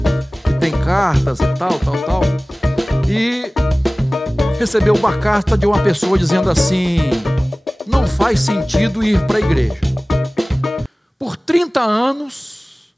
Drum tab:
HH |xxxx-xoxxxxx-xxx|xxxx-xoxxxxx-xxx|xxxx-xoxxxxx-xxx|xxxx-xoxxxxx-xxx|
SD |--o-o-------o---|--o-o-------o---|--o-o-------o---|--o-o-------o---|
BD |o--o----o-o--o--|o--o--o---oo----|o--o----o-o--o--|o--o--o---oo----|

HH |xxxx-xoxxxxx-xxx|
SD |--o-o-------o---|
BD |o--o----o-o--o--|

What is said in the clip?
Que tem cartas e tal, tal, tal. E recebeu uma carta de uma pessoa dizendo assim: não faz sentido ir para a igreja. Por 30 anos